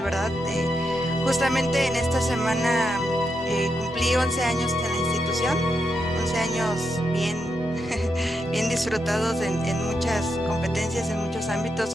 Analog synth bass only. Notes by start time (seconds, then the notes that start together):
0.05 E2
0.55 E3
1.04 E3
1.53 E3
2.02 E2
2.51 E3
3.00 E3
3.49 E3
3.99 E2
4.48 E3
4.99 E3
5.49 E3
5.99 E2
6.48 E3
6.97 E3
7.47 E3
7.97 E2
8.46 E3
8.97 E3
9.46 E3
9.96 E2
10.47 E3
10.97 E3
11.48 E3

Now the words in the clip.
¿verdad? De, justamente en esta semana eh, cumplí 11 años en la institución, 11 años bien, bien disfrutados en, muchas competencias, en muchos ámbitos,